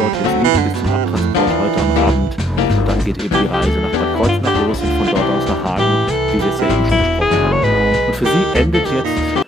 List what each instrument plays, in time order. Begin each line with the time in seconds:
Already playing: upright bass G2, baritone saxophone G3
0.12 baritone saxophone F3, muted upright bass stroke, snare
0.24 upright bass D2, hollow-body jazz guitar D3 A3 C4 F#4, baritone saxophone F#3, brush sweep, snare
0.43 baritone saxophone E3, muted upright bass stroke
0.54 upright bass F#2, baritone saxophone D3, snare, hi-hat pedal
0.74 baritone saxophone B2, snare
0.84 upright bass G2, baritone saxophone C3, brush sweep, snare
1.05 baritone saxophone F2
1.15 upright bass F2, baritone saxophone A2, snare, hi-hat pedal
1.35 baritone saxophone D3, hollow-body jazz guitar F3 A#3 D4, muted upright bass stroke, snare
1.47 upright bass E2, baritone saxophone E3, brush sweep, snare
1.65 muted upright bass stroke
1.77 upright bass D2, snare, hi-hat pedal
1.96 hollow-body jazz guitar G3 A#3 E4, snare
2.07 upright bass C2, brush sweep, snare
2.27 muted upright bass stroke, kick
2.38 upright bass F1, snare, hi-hat pedal
2.58 hollow-body jazz guitar G3 A#3 E4, snare
2.70 upright bass G1, brush sweep, snare
2.89 snare
2.99 upright bass A#1, hi-hat pedal
3.17 muted upright bass stroke, snare
3.31 upright bass C2, hollow-body jazz guitar E3 B3 D4, baritone saxophone E3, alto saxophone G4, brush sweep, kick, snare, crash
3.53 baritone saxophone E3, alto saxophone G4
3.62 upright bass D2, baritone saxophone E3, snare, hi-hat pedal
3.66 alto saxophone A4
3.92 upright bass E2, hollow-body jazz guitar E3 B3 D4, baritone saxophone E3, brush sweep, snare
3.97 alto saxophone G4
4.15 baritone saxophone C3, alto saxophone E4
4.23 upright bass G2, baritone saxophone D3, snare, hi-hat pedal
4.29 alto saxophone F4
4.43 baritone saxophone D3, alto saxophone G4, snare
4.54 upright bass F2, hollow-body jazz guitar F3 A3 D4, brush sweep, snare
4.67 baritone saxophone C3, alto saxophone E4
4.74 kick, crash
4.78 baritone saxophone D3, alto saxophone F4
4.83 upright bass D2, hi-hat pedal
5.04 baritone saxophone D3, alto saxophone F4, snare
5.15 upright bass C2, hollow-body jazz guitar E3 C4 D4, baritone saxophone E3, brush sweep, snare
5.20 alto saxophone G4
5.46 upright bass E2, snare, hi-hat pedal
5.57 upright bass D2
5.65 upright bass C2, snare
5.76 upright bass A1, baritone saxophone E3, alto saxophone G4, brush sweep, snare
6.07 upright bass C2, baritone saxophone E3, alto saxophone A4, snare, hi-hat pedal
6.28 snare
6.37 upright bass B1, baritone saxophone E3, brush sweep, snare
6.42 alto saxophone G4
6.58 baritone saxophone C3, alto saxophone E4
6.69 upright bass A1, hollow-body jazz guitar G3 C4 E4, snare, hi-hat pedal
6.89 baritone saxophone B2, alto saxophone E4, kick, crash
7.00 upright bass E1, brush sweep
7.21 baritone saxophone E3, alto saxophone G#4
7.31 upright bass F#1, hollow-body jazz guitar E3 G#3 D4 F#4, snare, hi-hat pedal
7.51 baritone saxophone A#3, alto saxophone C#5
7.62 upright bass G#1, baritone saxophone G#3, alto saxophone B4, brush sweep, snare
7.92 upright bass B1, snare, hi-hat pedal
8.12 snare
8.23 upright bass D#2, baritone saxophone D#3, alto saxophone G4, brush sweep, snare
8.54 upright bass D2, baritone saxophone F3, alto saxophone A4, snare, hi-hat pedal
8.73 baritone saxophone F3, alto saxophone A4, snare
8.84 upright bass F2, baritone saxophone D#3, alto saxophone G4, brush sweep, snare
9.04 baritone saxophone A#2, alto saxophone D#4
9.16 upright bass D#2, snare, hi-hat pedal
9.27 snare
9.35 baritone saxophone D3, hollow-body jazz guitar D3 A3 C4 F4, alto saxophone G4, snare